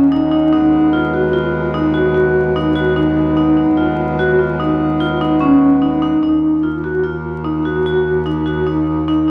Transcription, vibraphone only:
0, 0, Header, 1, 2, 480
1, 0, Start_track
1, 0, Key_signature, -6, "minor"
1, 0, Tempo, 406780
1, 625, Time_signature, 7, 2, 24, 8
1, 10974, End_track
2, 0, Start_track
2, 0, Title_t, "Vibraphone"
2, 0, Program_c, 0, 11
2, 140, Note_on_c, 0, 63, 78
2, 342, Note_off_c, 0, 63, 0
2, 371, Note_on_c, 0, 63, 74
2, 577, Note_off_c, 0, 63, 0
2, 622, Note_on_c, 0, 63, 80
2, 1022, Note_off_c, 0, 63, 0
2, 1099, Note_on_c, 0, 65, 69
2, 1300, Note_off_c, 0, 65, 0
2, 1341, Note_on_c, 0, 66, 63
2, 1542, Note_off_c, 0, 66, 0
2, 1572, Note_on_c, 0, 65, 73
2, 1975, Note_off_c, 0, 65, 0
2, 2054, Note_on_c, 0, 63, 73
2, 2258, Note_off_c, 0, 63, 0
2, 2288, Note_on_c, 0, 66, 60
2, 2494, Note_off_c, 0, 66, 0
2, 2531, Note_on_c, 0, 66, 65
2, 2935, Note_off_c, 0, 66, 0
2, 3022, Note_on_c, 0, 63, 72
2, 3222, Note_off_c, 0, 63, 0
2, 3252, Note_on_c, 0, 66, 68
2, 3456, Note_off_c, 0, 66, 0
2, 3497, Note_on_c, 0, 63, 69
2, 3898, Note_off_c, 0, 63, 0
2, 3975, Note_on_c, 0, 63, 81
2, 4178, Note_off_c, 0, 63, 0
2, 4212, Note_on_c, 0, 63, 61
2, 4416, Note_off_c, 0, 63, 0
2, 4451, Note_on_c, 0, 65, 70
2, 4854, Note_off_c, 0, 65, 0
2, 4945, Note_on_c, 0, 66, 73
2, 5143, Note_off_c, 0, 66, 0
2, 5179, Note_on_c, 0, 65, 59
2, 5380, Note_off_c, 0, 65, 0
2, 5427, Note_on_c, 0, 63, 66
2, 5824, Note_off_c, 0, 63, 0
2, 5904, Note_on_c, 0, 65, 64
2, 6102, Note_off_c, 0, 65, 0
2, 6150, Note_on_c, 0, 63, 69
2, 6346, Note_off_c, 0, 63, 0
2, 6377, Note_on_c, 0, 61, 75
2, 6778, Note_off_c, 0, 61, 0
2, 6865, Note_on_c, 0, 63, 65
2, 7063, Note_off_c, 0, 63, 0
2, 7106, Note_on_c, 0, 63, 71
2, 7304, Note_off_c, 0, 63, 0
2, 7350, Note_on_c, 0, 63, 68
2, 7746, Note_off_c, 0, 63, 0
2, 7826, Note_on_c, 0, 65, 54
2, 8024, Note_off_c, 0, 65, 0
2, 8071, Note_on_c, 0, 66, 60
2, 8267, Note_off_c, 0, 66, 0
2, 8302, Note_on_c, 0, 65, 62
2, 8702, Note_off_c, 0, 65, 0
2, 8784, Note_on_c, 0, 63, 63
2, 8983, Note_off_c, 0, 63, 0
2, 9029, Note_on_c, 0, 66, 58
2, 9227, Note_off_c, 0, 66, 0
2, 9275, Note_on_c, 0, 66, 64
2, 9669, Note_off_c, 0, 66, 0
2, 9744, Note_on_c, 0, 63, 65
2, 9944, Note_off_c, 0, 63, 0
2, 9980, Note_on_c, 0, 66, 60
2, 10181, Note_off_c, 0, 66, 0
2, 10225, Note_on_c, 0, 63, 65
2, 10624, Note_off_c, 0, 63, 0
2, 10716, Note_on_c, 0, 63, 80
2, 10911, Note_off_c, 0, 63, 0
2, 10974, End_track
0, 0, End_of_file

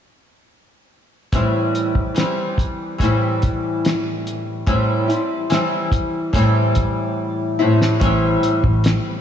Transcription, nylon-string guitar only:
0, 0, Header, 1, 2, 480
1, 0, Start_track
1, 0, Key_signature, 0, "minor"
1, 0, Tempo, 836820
1, 761, Time_signature, 4, 2, 24, 8
1, 5280, End_track
2, 0, Start_track
2, 0, Title_t, "Nylon-string guitar"
2, 0, Program_c, 0, 24
2, 757, Note_on_c, 0, 45, 70
2, 764, Note_on_c, 0, 52, 74
2, 766, Note_on_c, 0, 55, 74
2, 771, Note_on_c, 0, 60, 86
2, 775, Note_on_c, 0, 64, 81
2, 1229, Note_off_c, 0, 52, 0
2, 1231, Note_on_c, 0, 52, 56
2, 1238, Note_off_c, 0, 55, 0
2, 1239, Note_off_c, 0, 45, 0
2, 1240, Note_on_c, 0, 55, 55
2, 1245, Note_off_c, 0, 60, 0
2, 1247, Note_on_c, 0, 60, 58
2, 1248, Note_off_c, 0, 64, 0
2, 1251, Note_on_c, 0, 64, 58
2, 1711, Note_on_c, 0, 45, 73
2, 1719, Note_off_c, 0, 52, 0
2, 1721, Note_on_c, 0, 52, 76
2, 1727, Note_off_c, 0, 55, 0
2, 1729, Note_on_c, 0, 55, 79
2, 1733, Note_off_c, 0, 60, 0
2, 1735, Note_on_c, 0, 60, 84
2, 1741, Note_off_c, 0, 64, 0
2, 1744, Note_on_c, 0, 64, 91
2, 2669, Note_off_c, 0, 45, 0
2, 2675, Note_on_c, 0, 45, 74
2, 2677, Note_off_c, 0, 52, 0
2, 2679, Note_off_c, 0, 55, 0
2, 2680, Note_on_c, 0, 52, 84
2, 2682, Note_on_c, 0, 55, 79
2, 2684, Note_off_c, 0, 60, 0
2, 2686, Note_on_c, 0, 60, 85
2, 2687, Note_off_c, 0, 64, 0
2, 2690, Note_on_c, 0, 64, 84
2, 2905, Note_off_c, 0, 64, 0
2, 2912, Note_on_c, 0, 64, 46
2, 2918, Note_off_c, 0, 45, 0
2, 2919, Note_off_c, 0, 60, 0
2, 2920, Note_off_c, 0, 52, 0
2, 2921, Note_off_c, 0, 55, 0
2, 2925, Note_on_c, 0, 60, 45
2, 2934, Note_on_c, 0, 55, 40
2, 3153, Note_on_c, 0, 52, 60
2, 3154, Note_off_c, 0, 55, 0
2, 3156, Note_off_c, 0, 64, 0
2, 3161, Note_off_c, 0, 60, 0
2, 3161, Note_on_c, 0, 55, 59
2, 3168, Note_on_c, 0, 60, 59
2, 3175, Note_on_c, 0, 64, 56
2, 3630, Note_on_c, 0, 45, 77
2, 3635, Note_off_c, 0, 52, 0
2, 3638, Note_off_c, 0, 55, 0
2, 3638, Note_on_c, 0, 52, 85
2, 3640, Note_off_c, 0, 60, 0
2, 3640, Note_on_c, 0, 55, 86
2, 3642, Note_on_c, 0, 60, 87
2, 3643, Note_off_c, 0, 64, 0
2, 3645, Note_on_c, 0, 64, 88
2, 4351, Note_off_c, 0, 64, 0
2, 4353, Note_on_c, 0, 64, 67
2, 4355, Note_off_c, 0, 45, 0
2, 4356, Note_off_c, 0, 60, 0
2, 4358, Note_on_c, 0, 60, 61
2, 4359, Note_off_c, 0, 55, 0
2, 4361, Note_on_c, 0, 55, 57
2, 4365, Note_off_c, 0, 52, 0
2, 4367, Note_on_c, 0, 52, 56
2, 4369, Note_on_c, 0, 45, 54
2, 4580, Note_off_c, 0, 45, 0
2, 4587, Note_on_c, 0, 45, 79
2, 4591, Note_off_c, 0, 52, 0
2, 4596, Note_off_c, 0, 64, 0
2, 4598, Note_off_c, 0, 55, 0
2, 4598, Note_on_c, 0, 52, 78
2, 4599, Note_off_c, 0, 60, 0
2, 4605, Note_on_c, 0, 55, 89
2, 4614, Note_on_c, 0, 60, 83
2, 4620, Note_on_c, 0, 64, 87
2, 5280, Note_off_c, 0, 45, 0
2, 5280, Note_off_c, 0, 52, 0
2, 5280, Note_off_c, 0, 55, 0
2, 5280, Note_off_c, 0, 60, 0
2, 5280, Note_off_c, 0, 64, 0
2, 5280, End_track
0, 0, End_of_file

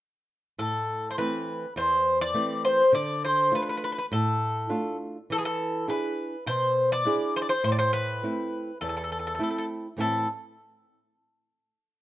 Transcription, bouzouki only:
0, 0, Header, 1, 2, 480
1, 0, Start_track
1, 0, Key_signature, 0, "minor"
1, 0, Tempo, 587084
1, 479, Time_signature, 4, 2, 24, 8
1, 9823, End_track
2, 0, Start_track
2, 0, Title_t, "Bouzouki"
2, 0, Program_c, 0, 25
2, 483, Note_on_c, 0, 69, 71
2, 901, Note_off_c, 0, 69, 0
2, 904, Note_on_c, 0, 72, 56
2, 960, Note_off_c, 0, 72, 0
2, 965, Note_on_c, 0, 71, 77
2, 1409, Note_off_c, 0, 71, 0
2, 1451, Note_on_c, 0, 72, 76
2, 1780, Note_off_c, 0, 72, 0
2, 1810, Note_on_c, 0, 74, 98
2, 2161, Note_off_c, 0, 74, 0
2, 2164, Note_on_c, 0, 72, 91
2, 2385, Note_off_c, 0, 72, 0
2, 2410, Note_on_c, 0, 74, 87
2, 2651, Note_off_c, 0, 74, 0
2, 2654, Note_on_c, 0, 72, 78
2, 2894, Note_off_c, 0, 72, 0
2, 2903, Note_on_c, 0, 71, 71
2, 2949, Note_off_c, 0, 71, 0
2, 2962, Note_on_c, 0, 71, 51
2, 3010, Note_off_c, 0, 71, 0
2, 3020, Note_on_c, 0, 71, 56
2, 3070, Note_off_c, 0, 71, 0
2, 3084, Note_on_c, 0, 71, 55
2, 3129, Note_off_c, 0, 71, 0
2, 3139, Note_on_c, 0, 71, 62
2, 3191, Note_off_c, 0, 71, 0
2, 3206, Note_on_c, 0, 71, 54
2, 3247, Note_off_c, 0, 71, 0
2, 3257, Note_on_c, 0, 71, 60
2, 3311, Note_off_c, 0, 71, 0
2, 3374, Note_on_c, 0, 69, 64
2, 4055, Note_off_c, 0, 69, 0
2, 4351, Note_on_c, 0, 69, 85
2, 4391, Note_off_c, 0, 69, 0
2, 4401, Note_on_c, 0, 68, 69
2, 4448, Note_off_c, 0, 68, 0
2, 4458, Note_on_c, 0, 69, 76
2, 4788, Note_off_c, 0, 69, 0
2, 4821, Note_on_c, 0, 71, 73
2, 5260, Note_off_c, 0, 71, 0
2, 5292, Note_on_c, 0, 72, 90
2, 5656, Note_off_c, 0, 72, 0
2, 5659, Note_on_c, 0, 74, 104
2, 6017, Note_off_c, 0, 74, 0
2, 6020, Note_on_c, 0, 72, 82
2, 6062, Note_off_c, 0, 72, 0
2, 6065, Note_on_c, 0, 74, 64
2, 6121, Note_off_c, 0, 74, 0
2, 6125, Note_on_c, 0, 72, 85
2, 6239, Note_off_c, 0, 72, 0
2, 6249, Note_on_c, 0, 72, 86
2, 6301, Note_off_c, 0, 72, 0
2, 6310, Note_on_c, 0, 74, 76
2, 6363, Note_off_c, 0, 74, 0
2, 6366, Note_on_c, 0, 72, 89
2, 6479, Note_off_c, 0, 72, 0
2, 6483, Note_on_c, 0, 71, 93
2, 7172, Note_off_c, 0, 71, 0
2, 7203, Note_on_c, 0, 69, 64
2, 7259, Note_off_c, 0, 69, 0
2, 7269, Note_on_c, 0, 69, 43
2, 7322, Note_off_c, 0, 69, 0
2, 7332, Note_on_c, 0, 69, 54
2, 7379, Note_off_c, 0, 69, 0
2, 7389, Note_on_c, 0, 69, 37
2, 7445, Note_off_c, 0, 69, 0
2, 7455, Note_on_c, 0, 69, 43
2, 7505, Note_off_c, 0, 69, 0
2, 7515, Note_on_c, 0, 69, 38
2, 7568, Note_off_c, 0, 69, 0
2, 7578, Note_on_c, 0, 69, 49
2, 7632, Note_off_c, 0, 69, 0
2, 7642, Note_on_c, 0, 69, 43
2, 7697, Note_off_c, 0, 69, 0
2, 7712, Note_on_c, 0, 69, 41
2, 7762, Note_off_c, 0, 69, 0
2, 7771, Note_on_c, 0, 69, 42
2, 7824, Note_off_c, 0, 69, 0
2, 7834, Note_on_c, 0, 69, 54
2, 7887, Note_off_c, 0, 69, 0
2, 8179, Note_on_c, 0, 69, 75
2, 8395, Note_off_c, 0, 69, 0
2, 9823, End_track
0, 0, End_of_file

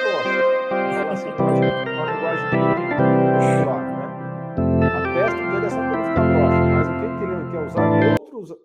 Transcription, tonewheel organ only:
0, 0, Header, 1, 2, 480
1, 0, Start_track
1, 0, Tempo, 455235
1, 1468, Time_signature, 7, 3, 24, 8
1, 8616, End_track
2, 0, Start_track
2, 0, Title_t, "Tonewheel organ"
2, 0, Program_c, 0, 16
2, 258, Note_on_c, 0, 55, 61
2, 263, Note_on_c, 0, 60, 53
2, 264, Note_on_c, 0, 65, 53
2, 269, Note_on_c, 0, 67, 65
2, 431, Note_off_c, 0, 55, 0
2, 433, Note_off_c, 0, 60, 0
2, 434, Note_off_c, 0, 65, 0
2, 437, Note_off_c, 0, 67, 0
2, 747, Note_on_c, 0, 55, 79
2, 749, Note_on_c, 0, 65, 67
2, 752, Note_on_c, 0, 60, 73
2, 753, Note_on_c, 0, 67, 83
2, 1083, Note_off_c, 0, 55, 0
2, 1084, Note_off_c, 0, 65, 0
2, 1086, Note_off_c, 0, 60, 0
2, 1086, Note_off_c, 0, 67, 0
2, 1460, Note_on_c, 0, 48, 50
2, 1470, Note_on_c, 0, 52, 48
2, 1473, Note_on_c, 0, 55, 56
2, 1713, Note_on_c, 0, 72, 93
2, 1783, Note_off_c, 0, 48, 0
2, 1788, Note_off_c, 0, 52, 0
2, 1789, Note_off_c, 0, 55, 0
2, 1934, Note_off_c, 0, 72, 0
2, 1963, Note_on_c, 0, 70, 85
2, 2192, Note_on_c, 0, 69, 82
2, 2202, Note_off_c, 0, 70, 0
2, 2657, Note_on_c, 0, 48, 42
2, 2658, Note_on_c, 0, 52, 38
2, 2666, Note_on_c, 0, 55, 49
2, 2682, Note_on_c, 0, 64, 76
2, 2684, Note_off_c, 0, 69, 0
2, 2877, Note_off_c, 0, 48, 0
2, 2878, Note_off_c, 0, 52, 0
2, 2882, Note_off_c, 0, 55, 0
2, 2922, Note_off_c, 0, 64, 0
2, 2924, Note_on_c, 0, 65, 73
2, 3068, Note_on_c, 0, 62, 52
2, 3086, Note_off_c, 0, 65, 0
2, 3140, Note_on_c, 0, 48, 51
2, 3145, Note_off_c, 0, 62, 0
2, 3150, Note_on_c, 0, 55, 57
2, 3151, Note_on_c, 0, 52, 47
2, 3160, Note_on_c, 0, 60, 78
2, 3827, Note_off_c, 0, 48, 0
2, 3832, Note_off_c, 0, 60, 0
2, 3833, Note_off_c, 0, 52, 0
2, 3833, Note_off_c, 0, 55, 0
2, 4819, Note_on_c, 0, 41, 58
2, 4826, Note_on_c, 0, 48, 50
2, 4829, Note_on_c, 0, 57, 59
2, 5078, Note_on_c, 0, 69, 96
2, 5143, Note_off_c, 0, 41, 0
2, 5146, Note_off_c, 0, 48, 0
2, 5147, Note_off_c, 0, 57, 0
2, 5320, Note_off_c, 0, 69, 0
2, 5324, Note_on_c, 0, 67, 94
2, 5563, Note_off_c, 0, 67, 0
2, 5567, Note_on_c, 0, 65, 79
2, 6004, Note_off_c, 0, 65, 0
2, 6023, Note_on_c, 0, 60, 82
2, 6260, Note_on_c, 0, 64, 76
2, 6273, Note_off_c, 0, 60, 0
2, 6497, Note_on_c, 0, 41, 54
2, 6502, Note_on_c, 0, 48, 52
2, 6506, Note_on_c, 0, 65, 80
2, 6511, Note_off_c, 0, 64, 0
2, 6514, Note_on_c, 0, 57, 60
2, 7186, Note_off_c, 0, 65, 0
2, 7187, Note_off_c, 0, 41, 0
2, 7190, Note_off_c, 0, 48, 0
2, 7196, Note_off_c, 0, 57, 0
2, 8190, Note_on_c, 0, 45, 56
2, 8195, Note_on_c, 0, 52, 51
2, 8199, Note_on_c, 0, 62, 58
2, 8453, Note_on_c, 0, 72, 100
2, 8616, Note_off_c, 0, 45, 0
2, 8616, Note_off_c, 0, 52, 0
2, 8616, Note_off_c, 0, 62, 0
2, 8616, Note_off_c, 0, 72, 0
2, 8616, End_track
0, 0, End_of_file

